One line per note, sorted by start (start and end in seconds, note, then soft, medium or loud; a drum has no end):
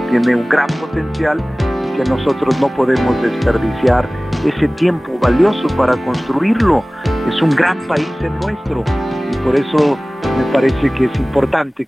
0.00 1.51 F3 medium
0.00 1.51 A3 medium
0.00 1.51 C4 medium
0.00 1.52 D4 medium
0.00 1.52 A4 medium
0.24 closed hi-hat medium
0.69 snare loud
0.69 closed hi-hat medium
0.93 1.23 D2 medium
1.15 closed hi-hat medium
1.39 1.53 C2 loud
1.58 2.87 F3 medium
1.58 2.87 G3 medium
1.58 2.88 C4 medium
1.58 2.88 D4 medium
1.58 2.89 G4 medium
1.58 kick loud
1.58 closed hi-hat medium
1.84 snare soft
2.06 2.21 G1 loud
2.06 closed hi-hat medium
2.29 closed hi-hat soft
2.51 snare loud
2.51 closed hi-hat medium
2.95 3.12 G1 loud
2.95 5.14 E3 medium
2.95 5.15 A3 medium
2.95 5.15 C4 medium
2.95 5.15 D4 medium
2.95 5.16 G4 loud
2.95 closed hi-hat medium
3.42 3.73 C2 loud
3.42 kick loud
3.42 closed hi-hat medium
3.87 4.03 G1 loud
3.87 kick loud
3.87 closed hi-hat medium
4.11 4.41 G1 medium
4.33 snare loud
4.33 closed hi-hat medium
4.57 4.71 D2 medium
4.78 closed hi-hat medium
5.22 6.96 F3 medium
5.22 6.96 A3 medium
5.22 6.97 C4 medium
5.22 6.97 D4 medium
5.22 6.97 A4 medium
5.22 kick loud
5.22 closed hi-hat medium
5.47 snare soft
5.69 5.85 F1 loud
5.69 closed hi-hat medium
5.93 closed hi-hat soft
6.14 snare loud
6.14 closed hi-hat medium
6.60 6.76 F1 medium
6.60 kick medium
6.60 closed hi-hat medium
7.04 8.78 F3 medium
7.04 8.78 A3 medium
7.04 8.79 C4 medium
7.04 8.79 D4 medium
7.04 8.79 A4 medium
7.04 kick loud
7.04 closed hi-hat medium
7.51 closed hi-hat medium
7.96 snare loud
7.96 closed hi-hat medium
8.20 8.50 D2 medium
8.42 closed hi-hat medium
8.66 8.80 C2 loud
8.86 10.14 F3 medium
8.86 10.15 G3 medium
8.86 10.15 C4 medium
8.86 10.15 D4 medium
8.86 10.16 G4 medium
8.86 kick loud
8.86 closed hi-hat medium
9.11 snare soft
9.33 9.49 G1 loud
9.33 closed hi-hat medium
9.57 closed hi-hat soft
9.78 snare loud
9.78 closed hi-hat medium
10.22 10.40 G1 medium
10.22 11.52 E3 loud
10.22 11.52 A3 medium
10.22 11.52 C4 medium
10.22 11.52 D4 medium
10.22 11.52 G4 loud
10.22 closed hi-hat medium
10.69 11.00 C2 loud
10.69 kick loud
10.69 closed hi-hat medium
11.14 11.52 D2 loud
11.14 kick loud
11.14 closed hi-hat medium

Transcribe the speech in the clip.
tiene un gran potencial y que nosotros no podemos desperdiciar ese tiempo valioso para construirlo. Es un gran país el nuestro y por eso me parece que es importante